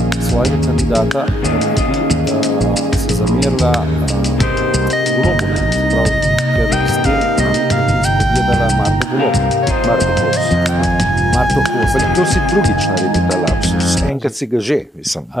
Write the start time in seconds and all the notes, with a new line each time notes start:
Already playing: A#1 D#3 A#3 C#4 D#4 F4 G#4 D#5
0.12 finger snap, shaker
0.29 kick, closed hi-hat, shaker
0.45 D#2, closed hi-hat, mid tom, shaker
0.63 shaker
0.78 kick, shaker
0.95 A#1, closed hi-hat, shaker
1.11 finger snap, closed hi-hat, shaker
1.28 kick, mid tom
1.42 D#2 D#3 C#4 F4 G#4 D#5, shaker
1.61 closed hi-hat, shaker
1.75 D#3 C#4 F4 G#4, kick, closed hi-hat, shaker
1.79 D#5
1.94 closed hi-hat
2.10 D#2, mid tom, shaker
2.27 closed hi-hat, shaker
2.43 closed hi-hat, shaker
2.60 A#1, shaker
2.77 shaker
2.93 kick, closed hi-hat, mid tom, shaker
3.09 A#1, closed hi-hat, shaker
3.27 shaker
3.42 shaker
3.59 D#2, closed hi-hat, shaker
3.74 finger snap, closed hi-hat, mid tom, shaker
4.08 C2, shaker
4.24 closed hi-hat, shaker
4.38 C3 C4 D#4 G4 A#4 D#5 A#5, kick, closed hi-hat, mid tom, shaker
4.43 C5
4.57 closed hi-hat
4.74 C2, shaker
4.90 D#5, closed hi-hat, shaker
5.06 closed hi-hat, shaker
5.23 G1, mid tom, shaker
5.39 D#5, finger snap, shaker
5.56 kick, closed hi-hat, shaker
5.72 C2, closed hi-hat, shaker
5.90 shaker
6.05 kick, mid tom, shaker
6.22 G1, closed hi-hat, shaker
6.39 finger snap, closed hi-hat, shaker
6.56 kick
6.70 C2 C3 C4 G4 A#4 D#5 G5, shaker
6.88 closed hi-hat, mid tom, shaker
7.02 C3 C4 G4 A#4 D#5 F5, kick, closed hi-hat, shaker
7.21 closed hi-hat
7.38 C2 D#5, shaker
7.54 closed hi-hat, shaker
7.70 F5, closed hi-hat, mid tom, shaker
7.87 G1, shaker
8.04 G5, shaker
8.20 kick, closed hi-hat, shaker
8.36 C2, closed hi-hat, shaker
8.52 mid tom, shaker
8.69 shaker
8.85 G1, closed hi-hat, shaker
9.02 finger snap, closed hi-hat, shaker
9.17 C3 C4 G4 A#4 F5
9.34 C2, mid tom, shaker
9.51 closed hi-hat, shaker
9.62 F3 C#5
9.67 D#3 G#3 C4 F4 G#4 D#5, kick, closed hi-hat, shaker
9.71 C5
9.84 closed hi-hat
10.00 F1, shaker
10.17 closed hi-hat, mid tom, shaker
10.33 D#5, closed hi-hat, shaker
10.51 F2, shaker
10.66 G#5, finger snap, shaker
10.83 kick, closed hi-hat, shaker
10.99 F1, closed hi-hat, mid tom, shaker
11.17 shaker
11.33 kick, shaker
11.49 C2, closed hi-hat, shaker
11.66 finger snap, closed hi-hat, shaker
11.83 kick, mid tom
11.97 F1 F3 C4 G4 G#4 D#5, shaker
12.15 closed hi-hat, shaker
12.29 F3 C4 D#4 F4 G#4, kick, closed hi-hat, shaker
12.33 D#5
12.49 closed hi-hat, shaker
12.64 F1, mid tom, shaker
12.81 closed hi-hat, shaker
12.97 closed hi-hat, shaker
13.14 F2, closed hi-hat, shaker
13.31 shaker
13.47 kick, closed hi-hat, mid tom, shaker
13.63 F2, closed hi-hat, shaker
13.80 closed hi-hat, shaker
13.97 kick, shaker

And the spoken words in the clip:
svojega kandidata, da ne bi uh, se zamerila um, golobu, ne. se pravi, ker bi s tem na nek način spodjedala Marto Golob. Marto Kos. Marto, Marto Kos. Ja. To si drugič naredil ta lapsus, enkrat si ga že, mislim.